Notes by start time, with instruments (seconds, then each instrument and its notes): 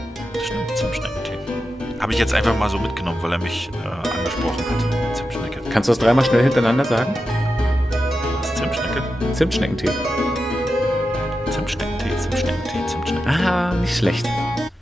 0.16 upright bass G#1, steel-string acoustic guitar G#3 C4 D#4 G#4 A#4
0.34 steel-string acoustic guitar A#4
0.49 upright bass A#1, steel-string acoustic guitar G#3 C4 D#4 A#4
0.68 steel-string acoustic guitar C5
0.81 upright bass G#1, steel-string acoustic guitar G#3 C4 D#4 A#4 D#5
1.01 steel-string acoustic guitar D5
1.13 upright bass G1, steel-string acoustic guitar D3 F3 B3 D4 G4
1.47 steel-string acoustic guitar D3 F3 B3 D4 G4
1.80 steel-string acoustic guitar D3 F3 B3 D4 G4
2.09 upright bass C2, steel-string acoustic guitar C3 G3 A#3 E4 G4 A#4
2.30 steel-string acoustic guitar C5
2.43 steel-string acoustic guitar C3 G3 A#3 E4 G4 A#4
2.75 steel-string acoustic guitar C3 G3 A#3 E4 G4
3.06 upright bass F2, steel-string acoustic guitar F3 C4 D#4 G#4
3.40 steel-string acoustic guitar F3 C4 D#4 G#4
3.69 upright bass G#2, steel-string acoustic guitar D#3 F#3 C4 G#4
3.74 steel-string acoustic guitar D#4
4.02 upright bass C#2, steel-string acoustic guitar C#3 E3 B3 C#4 G#4 D#5, accordion B4
4.23 accordion A4, steel-string acoustic guitar C#5
4.35 upright bass B1, steel-string acoustic guitar C#3 E3 B3 C#4 G#4
4.48 accordion F#4, steel-string acoustic guitar A#4
4.57 accordion G#4, steel-string acoustic guitar B4
4.67 upright bass A1, steel-string acoustic guitar C#3 E3 B3 C#4 G#4
4.87 accordion D#4
4.92 steel-string acoustic guitar G#4
5.00 upright bass G#1, steel-string acoustic guitar C#3 F#3 C#4 D#4 G#4
5.34 steel-string acoustic guitar C#3 F#3 C#4 D#4 G#4
5.65 steel-string acoustic guitar C#3 F#3 C#4 D#4 G#4
5.97 upright bass G1, steel-string acoustic guitar C#3 G3 A#3 D#4 G4 A#4, accordion G4
6.20 accordion G4, steel-string acoustic guitar C5
6.30 steel-string acoustic guitar C#3 G3 A#3 D#4 G4
6.51 accordion A#4, steel-string acoustic guitar C#5
6.62 steel-string acoustic guitar C#3 G3 A#3 D#4 G4
6.83 accordion C5, steel-string acoustic guitar D#5
6.94 upright bass G#1, steel-string acoustic guitar D#3 F#3 C4 D#4 G#4 D#5, accordion C5
7.13 accordion D#5, steel-string acoustic guitar F#5
7.25 upright bass A1, steel-string acoustic guitar D#3 F#3 C4 D#4 G#4 G#5, accordion D#5
7.57 upright bass C2, steel-string acoustic guitar D#3 F#3 C4 D#4 G#4
7.89 upright bass C#2, steel-string acoustic guitar C#3 E3 B3 C#4 G#4 D#5, accordion B4
8.11 accordion G#4, steel-string acoustic guitar C#5
8.22 steel-string acoustic guitar C#3 E3 B3 C#4 G#4
8.43 accordion C#5, steel-string acoustic guitar E5
8.55 steel-string acoustic guitar C#3 E3 B3 C#4 G#4
8.76 accordion B4, steel-string acoustic guitar D#5
8.87 upright bass B1, steel-string acoustic guitar B2 F#3 A3 D#4 F#4
9.20 steel-string acoustic guitar B2 F#3 A3 D#4 F#4
9.52 steel-string acoustic guitar B2 F#3 A3 D#4 F#4
9.83 upright bass C#2, steel-string acoustic guitar C#3 E3 B3 C#4 G#4 D#5, accordion B4
10.04 accordion G#4, steel-string acoustic guitar C#5
10.17 steel-string acoustic guitar C#3 E3 B3 C#4 G#4
10.36 accordion G#4, steel-string acoustic guitar B4
10.50 steel-string acoustic guitar C#3 E3 B3 C#4 G#4
10.66 accordion G#4, steel-string acoustic guitar C5
10.79 upright bass G#1, steel-string acoustic guitar D#3 G#3 C4 D#4 G#4
11.11 upright bass G#1, steel-string acoustic guitar D#3 G#3 C4 D#4 G#4
11.44 upright bass F#1, steel-string acoustic guitar D#3 G#3 C4 D#4 G#4
11.76 upright bass F1, steel-string acoustic guitar F3 G#3 C4 D#4 G#4
11.99 steel-string acoustic guitar A#3
12.09 steel-string acoustic guitar F3 C4 D#4 G#4
12.32 steel-string acoustic guitar C4
12.43 steel-string acoustic guitar F3 C4 D#4 G#4
12.65 steel-string acoustic guitar C#4
12.74 upright bass D#2, steel-string acoustic guitar D#3 A#3 C#4 G4 A#4
13.06 steel-string acoustic guitar D#3 A#3 C#4 G4 A#4
13.39 steel-string acoustic guitar D#3 A#3 C#4 G4 A#4
13.71 upright bass A#1, steel-string acoustic guitar F3 G#3 C#4 F4 A#4
14.04 steel-string acoustic guitar F3 G#3 C#4 F4 A#4
14.24 steel-string acoustic guitar C#4
14.37 steel-string acoustic guitar F3 G#3 C#4 F4 A#4
14.57 steel-string acoustic guitar D#4
14.67 upright bass C2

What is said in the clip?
Das stimmt, Zimtschneckentee. Habe ich jetzt einfach mal so mitgenommen, weil er mich äh, angesprochen hat. Zimtschnecke. Kannst du das dreimal schnell hintereinander sagen? Was? Zimtschnecke? Zimtschneckentee. Zimtschneckentee, Zimtschneckentee, Zimtschnecken. Ah, nicht schlecht.